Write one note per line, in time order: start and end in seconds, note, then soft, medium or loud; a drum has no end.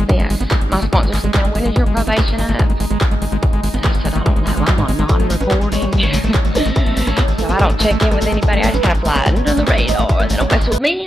0.00 5.09 G#3 medium
0.00 10.78 G#3 medium
0.00 10.78 D#4 medium
0.00 5.09 G#4 medium
0.00 5.09 D#5 loud
0.00 5.09 D#6 medium
0.09 kick loud
0.09 closed hi-hat medium
0.20 0.26 G#1 medium
0.20 0.27 G#3 medium
0.20 closed hi-hat medium
0.30 0.36 G#1 loud
0.30 0.35 G#3 medium
0.30 open hi-hat loud
0.41 0.47 G#1 medium
0.41 0.44 B3 medium
0.41 closed hi-hat medium
0.51 0.56 A3 loud
0.51 kick loud
0.51 clap loud
0.51 closed hi-hat medium
0.61 0.67 G#1 medium
0.61 closed hi-hat medium
0.72 0.78 G#1 loud
0.72 0.75 G#3 loud
0.72 open hi-hat loud
0.82 0.88 G#1 medium
0.82 0.85 A3 medium
0.82 closed hi-hat medium
0.93 1.00 G#3 medium
0.93 kick loud
0.93 closed hi-hat medium
1.03 1.09 G#1 medium
1.03 1.06 G#3 medium
1.03 closed hi-hat medium
1.13 1.20 G#1 loud
1.13 1.19 G#3 loud
1.13 clap medium
1.13 open hi-hat loud
1.24 1.30 G#1 medium
1.24 1.31 G#3 medium
1.24 closed hi-hat medium
1.34 1.37 G#3 medium
1.34 kick loud
1.34 clap loud
1.34 closed hi-hat medium
1.45 1.51 G#1 medium
1.45 1.48 G#3 loud
1.45 closed hi-hat medium
1.55 1.61 G#1 loud
1.55 1.58 G#3 loud
1.55 open hi-hat medium
1.66 1.72 G#1 loud
1.66 1.71 G#3 medium
1.66 closed hi-hat medium
1.76 kick loud
1.76 closed hi-hat medium
1.86 1.92 G#1 medium
1.86 1.94 G#3 medium
1.86 closed hi-hat medium
1.97 2.03 G#1 loud
1.97 2.02 G#3 medium
1.97 open hi-hat loud
2.07 2.13 G#1 medium
2.07 2.10 B3 medium
2.07 closed hi-hat medium
2.18 2.23 A3 loud
2.18 kick loud
2.18 clap loud
2.18 closed hi-hat medium
2.28 2.34 G#1 medium
2.28 closed hi-hat medium
2.38 2.45 G#1 loud
2.38 2.42 G#3 loud
2.38 open hi-hat medium
2.49 2.55 G#1 medium
2.49 2.52 A3 medium
2.49 closed hi-hat medium
2.59 2.67 G#3 medium
2.59 kick loud
2.59 closed hi-hat medium
2.70 2.76 G#1 medium
2.70 2.73 G#3 medium
2.70 closed hi-hat medium
2.80 2.86 G#1 loud
2.80 2.85 G#3 loud
2.80 open hi-hat loud
2.91 2.97 G#1 medium
2.91 2.98 G#3 medium
2.91 closed hi-hat soft
3.01 kick loud
3.01 clap loud
3.01 closed hi-hat medium
3.11 3.17 G#1 medium
3.11 3.14 G#3 loud
3.11 closed hi-hat medium
3.22 3.28 G#1 loud
3.22 3.25 G#3 loud
3.22 open hi-hat medium
3.32 3.38 G#1 medium
3.32 3.37 G#3 medium
3.32 closed hi-hat medium
3.43 kick loud
3.43 closed hi-hat medium
3.53 3.59 G#1 medium
3.53 3.61 G#3 medium
3.53 closed hi-hat medium
3.63 3.70 G#1 loud
3.63 3.69 G#3 medium
3.63 open hi-hat loud
3.74 3.80 G#1 medium
3.74 3.77 B3 medium
3.74 closed hi-hat medium
3.84 3.89 A3 loud
3.84 kick loud
3.84 clap loud
3.84 closed hi-hat medium
3.95 4.01 G#1 medium
3.95 closed hi-hat medium
4.05 4.11 G#1 loud
4.05 4.08 G#3 loud
4.05 open hi-hat medium
4.16 4.22 G#1 medium
4.16 4.19 A3 medium
4.16 closed hi-hat medium
4.26 4.34 G#3 medium
4.26 kick loud
4.26 closed hi-hat medium
4.36 4.43 G#1 medium
4.36 4.39 G#3 medium
4.36 closed hi-hat medium
4.47 4.53 G#1 loud
4.47 4.52 G#3 loud
4.47 clap medium
4.47 open hi-hat loud
4.57 4.63 G#1 medium
4.57 4.65 G#3 medium
4.57 closed hi-hat medium
4.68 kick loud
4.68 clap loud
4.68 closed hi-hat medium
4.78 4.84 G#2 medium
4.78 4.81 G#3 loud
4.78 closed hi-hat soft
4.88 4.95 G#1 loud
4.88 4.92 G#3 loud
4.88 open hi-hat medium
4.99 5.05 G#1 loud
4.99 5.04 G#3 medium
4.99 closed hi-hat medium
5.09 5.27 A4 loud
5.09 kick loud
5.09 closed hi-hat medium
5.09 shekere medium
5.16 10.78 A5 medium
5.20 5.26 A1 medium
5.20 5.27 A3 medium
5.20 cross-stick soft
5.20 closed hi-hat medium
5.30 5.36 A1 loud
5.30 5.35 A3 medium
5.30 open hi-hat loud
5.30 shekere medium
5.40 5.47 A1 medium
5.40 5.44 C#4 medium
5.40 5.59 B4 loud
5.40 10.78 E6 medium
5.40 closed hi-hat medium
5.40 shekere soft
5.51 5.56 B3 loud
5.51 kick loud
5.51 cross-stick medium
5.51 clap loud
5.51 closed hi-hat medium
5.51 shekere medium
5.61 5.68 A1 medium
5.61 closed hi-hat medium
5.61 shekere soft
5.72 5.78 A1 loud
5.72 5.75 A3 loud
5.72 5.90 C#5 medium
5.72 cross-stick soft
5.72 open hi-hat medium
5.72 shekere medium
5.82 5.88 A1 medium
5.82 5.85 B3 medium
5.82 closed hi-hat medium
5.82 shekere soft
5.93 6.00 A3 medium
5.93 kick loud
5.93 closed hi-hat medium
5.93 shekere medium
6.03 6.09 A1 medium
6.03 6.06 A3 medium
6.03 6.21 C#5 loud
6.03 cross-stick medium
6.03 closed hi-hat medium
6.03 shekere soft
6.13 6.20 A1 loud
6.13 6.19 A3 loud
6.13 open hi-hat loud
6.13 shekere loud
6.24 6.30 A1 medium
6.24 6.31 A3 medium
6.24 cross-stick soft
6.24 closed hi-hat medium
6.24 shekere soft
6.34 6.37 A3 medium
6.34 6.46 C#5 medium
6.34 kick loud
6.34 clap loud
6.34 closed hi-hat medium
6.34 shekere medium
6.45 6.51 A1 medium
6.45 6.48 A3 loud
6.45 closed hi-hat soft
6.45 shekere soft
6.55 6.61 A1 loud
6.55 6.58 A3 loud
6.55 6.67 D#5 medium
6.55 cross-stick medium
6.55 open hi-hat medium
6.55 shekere medium
6.66 6.72 A1 medium
6.66 6.71 A3 medium
6.66 closed hi-hat medium
6.66 shekere soft
6.76 6.94 E5 loud
6.76 kick loud
6.76 cross-stick soft
6.76 closed hi-hat medium
6.76 shekere medium
6.86 6.92 A1 medium
6.86 6.94 A3 medium
6.86 closed hi-hat medium
6.97 7.03 A1 loud
6.97 7.02 A3 medium
6.97 open hi-hat loud
6.97 shekere medium
7.07 7.13 A1 medium
7.07 7.10 C#4 medium
7.07 7.25 C#5 loud
7.07 cross-stick medium
7.07 closed hi-hat medium
7.07 shekere soft
7.17 7.23 B3 loud
7.17 kick loud
7.17 clap loud
7.17 closed hi-hat medium
7.17 shekere medium
7.28 7.34 A1 medium
7.28 cross-stick soft
7.28 closed hi-hat medium
7.28 shekere soft
7.38 7.45 A1 loud
7.38 7.42 A3 loud
7.38 7.63 A4 medium
7.38 open hi-hat medium
7.38 shekere medium
7.49 7.55 A1 medium
7.49 7.52 B3 medium
7.49 closed hi-hat medium
7.49 shekere soft
7.59 7.67 A3 medium
7.59 kick loud
7.59 cross-stick medium
7.59 closed hi-hat medium
7.59 shekere soft
7.70 7.76 A1 medium
7.70 7.73 A3 medium
7.70 closed hi-hat medium
7.70 shekere soft
7.80 7.86 A1 loud
7.80 7.85 A3 loud
7.80 cross-stick soft
7.80 clap medium
7.80 open hi-hat loud
7.80 shekere medium
7.91 7.97 A1 loud
7.91 7.98 A3 medium
7.91 closed hi-hat medium
7.91 shekere soft
8.01 8.04 A3 medium
8.01 kick loud
8.01 clap loud
8.01 closed hi-hat medium
8.01 shekere soft
8.11 8.18 A1 medium
8.11 8.14 A3 loud
8.11 8.29 A4 medium
8.11 cross-stick medium
8.11 closed hi-hat medium
8.11 shekere soft
8.21 8.28 A1 loud
8.21 8.25 A3 loud
8.21 open hi-hat medium
8.21 shekere loud
8.32 8.38 A1 loud
8.32 8.37 A3 medium
8.32 cross-stick soft
8.32 closed hi-hat medium
8.32 shekere soft
8.42 8.61 A4 loud
8.42 kick loud
8.42 closed hi-hat medium
8.42 shekere medium
8.53 8.59 A1 medium
8.53 8.61 A3 medium
8.53 closed hi-hat medium
8.63 8.70 A1 loud
8.63 8.69 A3 medium
8.63 cross-stick medium
8.63 open hi-hat loud
8.63 shekere medium
8.74 8.80 A1 medium
8.74 8.77 C#4 medium
8.74 8.92 B4 medium
8.74 closed hi-hat medium
8.74 shekere soft
8.84 8.89 B3 loud
8.84 kick loud
8.84 cross-stick soft
8.84 clap loud
8.84 closed hi-hat medium
8.84 shekere soft
8.94 9.01 A1 medium
8.94 closed hi-hat medium
8.94 shekere soft
9.05 9.11 A1 loud
9.05 9.08 A3 loud
9.05 9.23 C#5 loud
9.05 open hi-hat medium
9.05 shekere medium
9.15 9.22 A1 medium
9.15 9.19 B3 medium
9.15 cross-stick medium
9.15 closed hi-hat medium
9.15 shekere soft
9.26 9.34 A3 medium
9.26 kick loud
9.26 closed hi-hat medium
9.26 shekere medium
9.36 9.42 A1 medium
9.36 9.39 A3 medium
9.36 9.54 C#5 loud
9.36 cross-stick soft
9.36 closed hi-hat medium
9.36 shekere soft
9.47 9.53 A1 loud
9.47 9.52 A3 loud
9.47 open hi-hat loud
9.47 shekere medium
9.57 9.63 A1 medium
9.57 9.65 A3 medium
9.57 closed hi-hat medium
9.57 shekere soft
9.67 9.80 C#5 medium
9.67 kick loud
9.67 cross-stick medium
9.67 clap loud
9.67 closed hi-hat medium
9.67 shekere medium
9.78 9.84 A1 medium
9.78 9.81 A3 loud
9.78 closed hi-hat medium
9.78 shekere soft
9.88 9.95 A1 loud
9.88 9.91 A3 loud
9.88 10.01 D#5 medium
9.88 cross-stick soft
9.88 open hi-hat medium
9.88 shekere loud
9.99 10.05 A1 loud
9.99 10.04 A3 medium
9.99 closed hi-hat medium
9.99 shekere soft
10.09 10.27 E5 medium
10.09 kick loud
10.09 closed hi-hat medium
10.09 shekere soft
10.20 10.26 A1 medium
10.20 10.27 A3 medium
10.20 cross-stick medium
10.20 closed hi-hat medium
10.20 shekere soft
10.30 10.36 A1 loud
10.30 10.35 A3 medium
10.30 open hi-hat loud
10.30 shekere medium
10.41 10.47 A1 medium
10.41 10.44 C#4 medium
10.41 10.59 C#5 loud
10.41 cross-stick soft
10.41 closed hi-hat medium
10.41 shekere soft
10.51 10.56 B3 loud
10.51 kick loud
10.51 clap loud
10.51 closed hi-hat medium
10.51 shekere soft
10.61 10.67 A1 medium
10.61 closed hi-hat medium
10.61 shekere soft
10.72 10.78 A1 loud
10.72 10.75 A3 loud
10.72 10.78 B4 medium
10.72 cross-stick medium
10.72 open hi-hat medium
10.72 shekere medium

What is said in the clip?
this, my sponsor said, Now, when is your probation up? And I said, I don't know. I'm on non reporting. so I don't check in with anybody. I just kind of fly under the radar. They don't mess with me